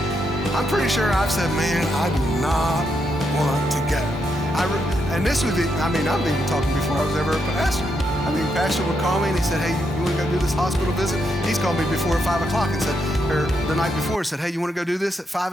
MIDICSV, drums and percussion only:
0, 0, Header, 1, 2, 480
1, 0, Start_track
1, 0, Tempo, 686499
1, 1758, Time_signature, 4, 2, 24, 8
1, 9899, End_track
2, 0, Start_track
2, 0, Title_t, "Drums"
2, 73, Note_on_c, 9, 46, 46
2, 142, Note_off_c, 9, 46, 0
2, 315, Note_on_c, 9, 46, 59
2, 321, Note_on_c, 9, 38, 91
2, 385, Note_off_c, 9, 46, 0
2, 391, Note_off_c, 9, 38, 0
2, 552, Note_on_c, 9, 46, 48
2, 622, Note_off_c, 9, 46, 0
2, 788, Note_on_c, 9, 46, 67
2, 791, Note_on_c, 9, 36, 81
2, 858, Note_off_c, 9, 46, 0
2, 861, Note_off_c, 9, 36, 0
2, 1037, Note_on_c, 9, 46, 48
2, 1044, Note_on_c, 9, 38, 28
2, 1107, Note_off_c, 9, 46, 0
2, 1113, Note_off_c, 9, 38, 0
2, 1273, Note_on_c, 9, 46, 66
2, 1279, Note_on_c, 9, 38, 105
2, 1343, Note_off_c, 9, 46, 0
2, 1349, Note_off_c, 9, 38, 0
2, 1517, Note_on_c, 9, 36, 84
2, 1518, Note_on_c, 9, 46, 55
2, 1587, Note_off_c, 9, 36, 0
2, 1588, Note_off_c, 9, 46, 0
2, 1755, Note_on_c, 9, 46, 75
2, 1758, Note_on_c, 9, 36, 103
2, 1825, Note_off_c, 9, 46, 0
2, 1828, Note_off_c, 9, 36, 0
2, 2000, Note_on_c, 9, 46, 48
2, 2070, Note_off_c, 9, 46, 0
2, 2239, Note_on_c, 9, 46, 63
2, 2246, Note_on_c, 9, 38, 87
2, 2309, Note_off_c, 9, 46, 0
2, 2316, Note_off_c, 9, 38, 0
2, 2482, Note_on_c, 9, 46, 54
2, 2552, Note_off_c, 9, 46, 0
2, 2721, Note_on_c, 9, 46, 78
2, 2722, Note_on_c, 9, 36, 84
2, 2791, Note_off_c, 9, 46, 0
2, 2792, Note_off_c, 9, 36, 0
2, 2962, Note_on_c, 9, 46, 48
2, 2969, Note_on_c, 9, 38, 28
2, 3032, Note_off_c, 9, 46, 0
2, 3038, Note_off_c, 9, 38, 0
2, 3201, Note_on_c, 9, 46, 67
2, 3208, Note_on_c, 9, 38, 103
2, 3271, Note_off_c, 9, 46, 0
2, 3277, Note_off_c, 9, 38, 0
2, 3438, Note_on_c, 9, 46, 56
2, 3441, Note_on_c, 9, 36, 80
2, 3508, Note_off_c, 9, 46, 0
2, 3511, Note_off_c, 9, 36, 0
2, 3677, Note_on_c, 9, 46, 67
2, 3681, Note_on_c, 9, 36, 102
2, 3747, Note_off_c, 9, 46, 0
2, 3751, Note_off_c, 9, 36, 0
2, 3920, Note_on_c, 9, 46, 47
2, 3990, Note_off_c, 9, 46, 0
2, 4156, Note_on_c, 9, 46, 56
2, 4163, Note_on_c, 9, 38, 92
2, 4226, Note_off_c, 9, 46, 0
2, 4233, Note_off_c, 9, 38, 0
2, 4402, Note_on_c, 9, 46, 50
2, 4472, Note_off_c, 9, 46, 0
2, 4638, Note_on_c, 9, 36, 85
2, 4638, Note_on_c, 9, 46, 68
2, 4708, Note_off_c, 9, 36, 0
2, 4708, Note_off_c, 9, 46, 0
2, 4874, Note_on_c, 9, 46, 50
2, 4943, Note_off_c, 9, 46, 0
2, 5117, Note_on_c, 9, 46, 64
2, 5124, Note_on_c, 9, 38, 108
2, 5187, Note_off_c, 9, 46, 0
2, 5194, Note_off_c, 9, 38, 0
2, 5352, Note_on_c, 9, 46, 54
2, 5356, Note_on_c, 9, 36, 87
2, 5422, Note_off_c, 9, 46, 0
2, 5426, Note_off_c, 9, 36, 0
2, 5592, Note_on_c, 9, 46, 70
2, 5596, Note_on_c, 9, 36, 108
2, 5662, Note_off_c, 9, 46, 0
2, 5666, Note_off_c, 9, 36, 0
2, 5836, Note_on_c, 9, 46, 50
2, 5906, Note_off_c, 9, 46, 0
2, 6074, Note_on_c, 9, 46, 63
2, 6080, Note_on_c, 9, 38, 90
2, 6144, Note_off_c, 9, 46, 0
2, 6150, Note_off_c, 9, 38, 0
2, 6316, Note_on_c, 9, 46, 53
2, 6386, Note_off_c, 9, 46, 0
2, 6551, Note_on_c, 9, 46, 74
2, 6555, Note_on_c, 9, 36, 80
2, 6621, Note_off_c, 9, 46, 0
2, 6625, Note_off_c, 9, 36, 0
2, 6798, Note_on_c, 9, 46, 48
2, 6868, Note_off_c, 9, 46, 0
2, 7034, Note_on_c, 9, 46, 75
2, 7040, Note_on_c, 9, 38, 101
2, 7104, Note_off_c, 9, 46, 0
2, 7110, Note_off_c, 9, 38, 0
2, 7275, Note_on_c, 9, 46, 53
2, 7276, Note_on_c, 9, 36, 78
2, 7345, Note_off_c, 9, 46, 0
2, 7346, Note_off_c, 9, 36, 0
2, 7515, Note_on_c, 9, 46, 68
2, 7517, Note_on_c, 9, 36, 99
2, 7585, Note_off_c, 9, 46, 0
2, 7587, Note_off_c, 9, 36, 0
2, 7756, Note_on_c, 9, 46, 46
2, 7825, Note_off_c, 9, 46, 0
2, 7885, Note_on_c, 9, 38, 27
2, 7955, Note_off_c, 9, 38, 0
2, 7995, Note_on_c, 9, 46, 62
2, 8001, Note_on_c, 9, 38, 88
2, 8065, Note_off_c, 9, 46, 0
2, 8071, Note_off_c, 9, 38, 0
2, 8238, Note_on_c, 9, 46, 53
2, 8308, Note_off_c, 9, 46, 0
2, 8475, Note_on_c, 9, 36, 80
2, 8475, Note_on_c, 9, 46, 65
2, 8544, Note_off_c, 9, 46, 0
2, 8545, Note_off_c, 9, 36, 0
2, 8716, Note_on_c, 9, 46, 43
2, 8786, Note_off_c, 9, 46, 0
2, 8956, Note_on_c, 9, 46, 68
2, 8962, Note_on_c, 9, 38, 108
2, 9026, Note_off_c, 9, 46, 0
2, 9032, Note_off_c, 9, 38, 0
2, 9195, Note_on_c, 9, 36, 85
2, 9195, Note_on_c, 9, 46, 50
2, 9265, Note_off_c, 9, 36, 0
2, 9265, Note_off_c, 9, 46, 0
2, 9434, Note_on_c, 9, 36, 100
2, 9435, Note_on_c, 9, 46, 68
2, 9504, Note_off_c, 9, 36, 0
2, 9505, Note_off_c, 9, 46, 0
2, 9677, Note_on_c, 9, 46, 48
2, 9747, Note_off_c, 9, 46, 0
2, 9899, End_track
0, 0, End_of_file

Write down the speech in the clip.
I'm pretty sure I've said, man, I do not want to go. I, and this was, the, I mean, I'm even talking before I was ever a pastor. I mean, pastor would call me and he said, hey, you, you want to go do this hospital visit? He's called me before at 5 o'clock and said, or the night before and said, hey, you want to go do this at 5